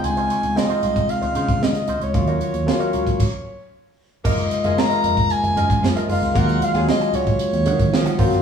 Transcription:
<<
  \new Staff \with { instrumentName = "Soprano saxophone" } { \time 4/4 \key ees \dorian \tempo 4 = 114 aes''4 ees''4 f''4 ees''8. des''16~ | des''2. r4 | ees''4 bes''4 aes''4 r8 f''8 | ges''8 f''8 ees''8 des''2 r8 | }
  \new Staff \with { instrumentName = "Clean electric guitar" } { \time 4/4 \key ees \dorian r16 <ees' f' c''>16 <ees' f' des''>16 r8 <ees' f' c''>16 <ees' f' c''>16 r8 <ees' f' c''>16 <ees' f' c''>16 r8. <ees' f' c''>16 r16 | r16 <ges' bes' des''>16 <ges' bes' des''>16 r8 <ges' bes' des''>16 <ges' bes' des''>16 r2 r16 | <f' bes' ees''>16 r8 <f' bes' ees''>16 r16 <f' bes' ees''>16 <f' bes' ees''>16 r8. <f' bes' ees''>16 r8 <f' bes' ees''>16 <f' bes' ees''>16 r16 | <aes' des'' ges''>16 r8 <aes' des'' ges''>16 r16 <aes' des'' aes''>16 <aes' des'' ges''>16 r8. <aes' des'' ges''>16 r8 <aes' des'' ges''>16 <ges' c'' ges''>16 r16 | }
  \new Staff \with { instrumentName = "Horn section" } { \time 4/4 \key ees \dorian r1 | r1 | <bes bes'>8 r16 <aes aes'>8. r4. <f f'>8 r8 | <bes bes'>8 r16 <aes aes'>8. r4. <f f'>8 r8 | }
  \new Staff \with { instrumentName = "Tine electric piano" } { \time 4/4 \key ees \dorian <aes c' ees' f'>8. r16 <aes c' ees' f'>4. r4. | <ges bes des' f'>8. r16 <ges bes des' f'>4 r2 | <aes bes ees' f'>8 r16 <aes bes ees' f'>4. r4 r16 <aes bes ees' f'>16 r16 | <ges aes des' f'>8 r16 <ges aes des' f'>4. r4 r16 <ges bes c' f'>8 | }
  \new Staff \with { instrumentName = "Fretless electric bass" } { \clef bass \time 4/4 \key ees \dorian des,8 r16 des,16 r8 c,8 r16 des,16 des8 des16 r16 des,16 des,16 | ees,8 r16 ees,16 r8 des,8 r2 | ges,,8 r16 ges,,16 r8 f,,8 r16 ges,,16 ges,8 ges,16 r16 ges,,16 des,16 | ees,8 r16 ees,16 r8 des,8 r16 ees,16 ees8 ees16 r16 aes,,16 ges,,16 | }
  \new DrumStaff \with { instrumentName = "Drums" } \drummode { \time 4/4 hh16 hh16 hh16 hh16 sn16 hh16 hh16 <hh bd>16 hh16 hh16 hh16 <hh bd>16 sn16 <hh sn>16 hh16 hh16 | <hh bd>16 hh16 hh16 hh16 sn16 hh16 hh16 <hh bd>16 <cymc bd>4 r4 | <cymc bd>16 hh16 hh16 hh16 sn16 hh16 hh16 <hh bd>16 hh16 hh16 hh16 <hh bd>16 sn16 hh16 hho16 <hh sn>16 | <hh bd>16 hh16 hh16 hh16 sn16 hh16 hh16 <hh bd>16 hh16 hh16 hh16 <hh bd>16 sn16 <hh sn>16 <hho bd>16 <hh sn>16 | }
>>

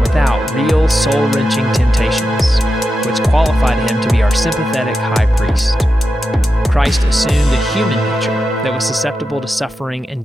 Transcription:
<<
  \new Staff \with { instrumentName = "Supersaw synth" } { \time 4/4 \key a \minor \tempo 4 = 141 <a, a b' c'' gis''>1~ | <a, a b' c'' gis''>1~ | <a, a b' c'' gis''>1~ | <a, a b' c'' gis''>1 |
<a, a b' c'' e''>1~ | <a, a b' c'' e''>1 | }
  \new DrumStaff \with { instrumentName = "Drums" } \drummode { \time 4/4 <hh bd>8 hh8 hh8 <hh bd>8 hh8 hh8 hh8 hh8 | <hh bd>8 hh8 hh8 <hh bd>8 hh8 hh8 hh8 <hh bd>8 | <hh bd>8 hh8 hh8 <hh bd>8 hh8 hh8 hh8 hh8 | <hh bd>8 hh16 bd16 hh8 <hh bd>8 hh8 hh16 bd16 hh8 <hh bd>8 |
<bd sn>4 <cymc bd>4 r4 r4 | r4 r4 r4 r4 | }
>>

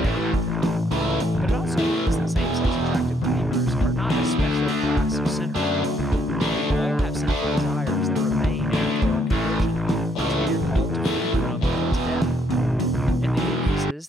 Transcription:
<<
  \new Staff \with { instrumentName = "Overdriven electric guitar" } { \clef bass \time 4/4 \key e \dorian \tempo 4 = 104 <a, e a>8 <a, e>8 <a, e>8 <a, e a>8 <a, e>8 <a, e>8 <a, e a>8 <a, e>8 | <e, b, e>8 <e, b, e>8 <e, b,>8 <e, b,>8 <e, b,>8 <e, b,>8 <e, b, e>8 <d a d'>8 | <d a d'>8 <d a>8 <d a>8 <d a d'>8 <d a>8 <d a>8 <d a d'>8 <d a>8 | <d a>8 <d a d'>8 <d a>8 <d a>8 <d a>8 <d a>8 <d a d'>8 <d a>8 |
<a, e a>8 <a, e>8 <a, e>8 <a, e a>8 <a, e>8 <a, e>8 <a, e a>8 <a, e>8 | <e, b, e>8 <e, b, e>8 <e, b,>8 <e, b,>8 <e, b,>8 <e, b,>8 <e, b, e>8 <g, d g>8 | }
  \new Staff \with { instrumentName = "Overdriven electric guitar" } { \clef bass \time 4/4 \key e \dorian <a, e a>8 <a, e>8 <a, e>8 <a, e a>8 <a, e>8 <a, e>8 <a, e a>8 <a, e>8 | <e, b, e>8 <e, b, e>8 <e, b,>8 <e, b,>8 <e, b,>8 <e, b,>8 <e, b, e>8 <d a d'>8 | <d a d'>8 <d a>8 <d a>8 <d a d'>8 <d a>8 <d a>8 <d a d'>8 <d a>8 | <d a>8 <d a d'>8 <d a>8 <d a>8 <d a>8 <d a>8 <d a d'>8 <d a>8 |
<a, e a>8 <a, e>8 <a, e>8 <a, e a>8 <a, e>8 <a, e>8 <a, e a>8 <a, e>8 | <e, b, e>8 <e, b, e>8 <e, b,>8 <e, b,>8 <e, b,>8 <e, b,>8 <e, b, e>8 <g, d g>8 | }
  \new Staff \with { instrumentName = "Picked electric bass" } { \clef bass \time 4/4 \key e \dorian a,,16 a,,16 r16 a,,8 r16 cis,8 r16 fis,,16 r16 e,8 r16 f,,16 r16 | e,,16 e,,16 r16 e,,8 r16 gis,,8 r16 cis,16 r16 b,,8 r16 d,8 | r16 d,16 r16 d,8 r16 fis,8 r16 cis,16 r16 a,,8 r16 d8 | r16 d,16 r16 d,8 r16 fis,8 r16 cis,16 r16 a,,8 r16 e,16 r16 |
a,,16 a,,16 r16 a,,8 r16 cis,8 r16 fis,,16 r16 e,8 r16 b,,16 r16 | e,,16 e,,16 r16 e,,8 r16 gis,,8 r16 cis,16 r16 b,,8 r16 g,,8 | }
  \new DrumStaff \with { instrumentName = "Drums" } \drummode { \time 4/4 <hho bd>8 <hho bd>8 <hho sn>8 hho8 hho8 <hho bd>8 <hho sn>8 <hho bd>8 | <hho bd>8 <hho bd>8 <hho sn>8 hho8 hho8 <hho bd>8 <hho sn>8 <hho bd>8 | hho8 <hho bd>8 <hho sn>8 hho8 hho8 <hho bd>8 <hho sn>8 <hho bd>8 | <hho bd>8 <hho bd>8 <hho sn>8 hho8 hho8 <hho bd>8 <hho sn>8 <hho bd>8 |
<hho bd>8 <hho bd>8 <hho sn>8 hho8 hho8 <hho bd>8 <hho sn>8 <hho bd>8 | <hho bd>8 <hho bd>8 <hho sn>8 hho8 hho8 <hho bd>8 <hho sn>8 <hho bd>8 | }
>>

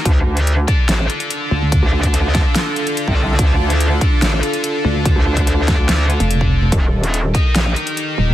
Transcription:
<<
  \new Staff \with { instrumentName = "Distorted electric guitar" } { \time 4/4 \key d \phrygian \tempo 4 = 144 r4. <d' a' d''>2~ <d' a' d''>8~ | <d' a' d''>4. <d' a' d''>2~ <d' a' d''>8~ | <d' a' d''>4. <d' a' d''>2~ <d' a' d''>8~ | <d' a' d''>4. <d' a' d''>2~ <d' a' d''>8 |
r4. <ees' bes' ees''>2~ <ees' bes' ees''>8 | }
  \new Staff \with { instrumentName = "Ambient pad" } { \time 4/4 \key d \phrygian <d d' f' a'>1~ | <d d' f' a'>1~ | <d d' f' a'>1~ | <d d' f' a'>1 |
<ees ees' g' bes'>1 | }
  \new Staff \with { instrumentName = "Wobble bass" } { \clef bass \time 4/4 \key d \phrygian d,8 d,4 r8 a,,8 r4. | r16 d,4. r4. c,8. | d,8 d,4 r8 a,,8 r4. | r16 d,4. d,4 r4 r16 |
ees,,8 ees,,4 r8 bes,,8 r4. | }
  \new Staff \with { instrumentName = "Wobble bass" } { \clef bass \time 4/4 \key d \phrygian r2. r8 d,8~ | d,16 r2. r8. | r2. r8 d,8~ | d,16 r2 r8 f,,4~ f,,16 |
r2. r8 ees,,8 | }
  \new DrumStaff \with { instrumentName = "Drums" } \drummode { \time 4/4 <hh bd>8. hh16 hh8 <hh bd>8 <hh sn>8 hh16 hh16 hh4 | <hh bd>8. <hh bd>16 hh8 <hh bd sn>8 <hh sn>8 hh16 hh16 hh16 bd8. | <hh bd>8. hh16 hh8 <hh bd>8 <hh sn>8 hh16 hh16 hh4 | <hh bd>8. <hh bd>16 hh8 <hh bd sn>8 <hh sn>8 hh16 hh16 hh16 bd8. |
<hh bd>8. hh16 hh8 <hh bd>8 <hh sn>8 hh16 hh16 hh4 | }
>>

